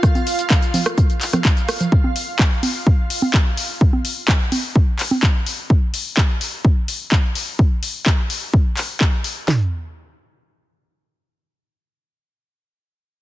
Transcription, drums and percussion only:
0.03 kick loud
0.03 cross-stick medium
0.03 closed hi-hat soft
0.03 shaker soft
0.15 closed hi-hat soft
0.15 high conga medium
0.15 shaker soft
0.27 open hi-hat loud
0.27 shaker medium
0.39 closed hi-hat soft
0.39 shaker soft
0.50 kick loud
0.50 cross-stick soft
0.50 clap loud
0.50 closed hi-hat soft
0.50 shaker soft
0.62 closed hi-hat soft
0.62 shaker soft
0.74 open hi-hat medium
0.74 high conga medium
0.74 low conga medium
0.74 shaker medium
0.86 cross-stick medium
0.86 closed hi-hat soft
0.86 shaker soft
0.98 kick loud
0.98 closed hi-hat medium
0.98 shaker soft
1.10 closed hi-hat soft
1.10 shaker soft
1.21 clap soft
1.21 open hi-hat loud
1.21 shaker medium
1.33 cross-stick soft
1.33 closed hi-hat soft
1.33 high conga medium
1.33 low conga medium
1.33 shaker soft
1.45 kick loud
1.45 clap loud
1.45 closed hi-hat soft
1.45 shaker soft
1.57 closed hi-hat soft
1.57 shaker soft
1.69 cross-stick medium
1.69 open hi-hat medium
1.69 shaker medium
1.80 closed hi-hat soft
1.80 low conga medium
1.80 shaker soft
1.92 kick loud
2.04 high conga medium
2.16 open hi-hat loud
2.39 kick loud
2.39 clap loud
2.63 open hi-hat loud
2.63 high conga medium
2.87 kick loud
3.10 open hi-hat loud
3.22 high conga medium
3.34 kick loud
3.34 clap loud
3.57 open hi-hat medium
3.81 kick loud
3.93 high conga medium
4.05 open hi-hat loud
4.28 kick medium
4.28 clap loud
4.52 open hi-hat medium
4.52 high conga medium
4.76 kick loud
4.99 clap soft
4.99 open hi-hat loud
5.11 high conga medium
5.23 kick loud
5.23 clap loud
5.46 open hi-hat medium
5.70 kick loud
5.94 open hi-hat medium
6.17 kick medium
6.17 clap loud
6.41 open hi-hat medium
6.65 kick loud
6.88 open hi-hat medium
7.12 kick medium
7.12 clap loud
7.35 open hi-hat medium
7.59 kick loud
7.83 open hi-hat medium
8.06 kick loud
8.06 clap loud
8.30 open hi-hat medium
8.54 kick loud
8.77 clap soft
8.77 open hi-hat medium
9.01 kick loud
9.01 clap loud
9.24 open hi-hat medium
9.48 snare medium
9.48 floor tom medium

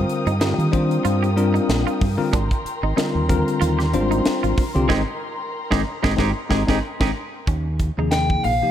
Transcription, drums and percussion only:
0.09 closed hi-hat soft
0.27 closed hi-hat soft
0.41 snare loud
0.41 closed hi-hat medium
0.60 closed hi-hat soft
0.73 kick medium
0.73 closed hi-hat medium
0.91 closed hi-hat soft
1.05 closed hi-hat medium
1.24 closed hi-hat soft
1.38 closed hi-hat medium
1.56 closed hi-hat soft
1.70 snare loud
1.70 closed hi-hat medium
1.88 closed hi-hat soft
2.01 kick medium
2.01 open hi-hat medium
2.33 kick loud
2.33 closed hi-hat medium
2.51 kick medium
2.51 closed hi-hat soft
2.66 closed hi-hat medium
2.98 snare loud
2.98 closed hi-hat medium
3.29 kick medium
3.29 closed hi-hat medium
3.48 closed hi-hat soft
3.62 closed hi-hat medium
3.80 snare soft
3.80 closed hi-hat soft
3.94 closed hi-hat medium
4.12 closed hi-hat soft
4.25 snare loud
4.25 closed hi-hat medium
4.44 closed hi-hat soft
4.58 kick medium
4.58 open hi-hat medium
4.76 closed hi-hat soft
4.90 kick medium
4.90 snare medium
5.72 kick medium
5.72 snare medium
6.04 kick loud
6.04 snare loud
6.18 kick medium
6.18 snare medium
6.51 kick medium
6.51 snare medium
6.69 kick medium
6.69 snare medium
7.01 kick medium
7.01 snare medium
7.47 kick loud
7.47 closed hi-hat medium
7.79 kick medium
7.79 closed hi-hat medium
8.12 snare medium
8.12 closed hi-hat medium
8.30 kick medium
8.44 open hi-hat medium

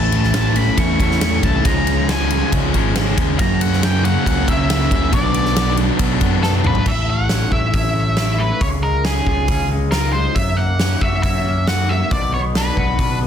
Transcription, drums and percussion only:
0.12 ride medium
0.23 snare soft
0.34 snare loud
0.34 ride loud
0.56 ride medium
0.78 kick medium
0.78 ride medium
1.00 kick medium
1.00 ride medium
1.11 snare soft
1.21 snare loud
1.21 ride loud
1.43 kick medium
1.43 ride medium
1.65 kick loud
1.65 ride medium
1.87 ride medium
2.09 snare loud
2.09 ride loud
2.30 ride medium
2.52 kick medium
2.52 ride loud
2.74 kick medium
2.74 ride medium
2.96 snare medium
2.96 ride loud
3.18 kick medium
3.18 ride medium
3.39 kick loud
3.39 ride loud
3.61 ride medium
3.73 snare soft
3.83 snare loud
3.83 ride medium
4.05 ride medium
4.26 kick medium
4.26 ride loud
4.48 kick medium
4.48 ride medium
4.70 snare loud
4.70 ride medium
4.91 kick medium
4.91 ride medium
5.13 kick loud
5.13 ride medium
5.34 ride medium
5.45 snare soft
5.56 snare loud
5.56 ride loud
5.77 ride medium
5.99 kick medium
5.99 ride loud
6.21 kick medium
6.21 ride medium
6.43 snare medium
6.64 mid tom medium
6.75 floor tom medium
6.86 kick loud
6.86 crash medium
7.29 snare medium
7.29 open hi-hat soft
7.52 kick medium
7.73 kick medium
7.73 open hi-hat soft
8.17 snare medium
8.17 open hi-hat soft
8.61 kick medium
8.61 open hi-hat soft
9.04 snare loud
9.04 open hi-hat soft
9.27 kick medium
9.48 kick loud
9.48 open hi-hat soft
9.92 snare medium
9.92 open hi-hat soft
10.36 kick medium
10.36 open hi-hat soft
10.79 snare medium
10.79 open hi-hat soft
11.01 kick medium
11.23 kick loud
11.23 open hi-hat soft
11.67 snare medium
11.67 open hi-hat soft
12.11 kick medium
12.11 open hi-hat soft
12.55 snare loud
12.55 open hi-hat soft
12.77 kick medium
12.99 kick medium
12.99 open hi-hat soft

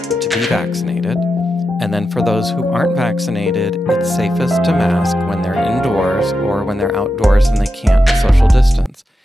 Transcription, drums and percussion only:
0.04 closed hi-hat medium
0.11 closed hi-hat soft
0.22 closed hi-hat medium
0.32 clap loud
0.32 closed hi-hat medium
0.43 clap medium
7.24 kick loud
7.24 closed hi-hat medium
7.45 closed hi-hat medium
7.56 closed hi-hat soft
7.66 closed hi-hat medium
7.87 kick loud
7.87 closed hi-hat medium
8.08 clap loud
8.08 closed hi-hat medium
8.29 kick loud
8.50 kick loud
8.50 closed hi-hat medium
8.71 closed hi-hat medium

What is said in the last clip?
to be vaccinated. And then for those who aren't vaccinated, it's safest to mask when they're indoors or when they're outdoors and they can't social distance.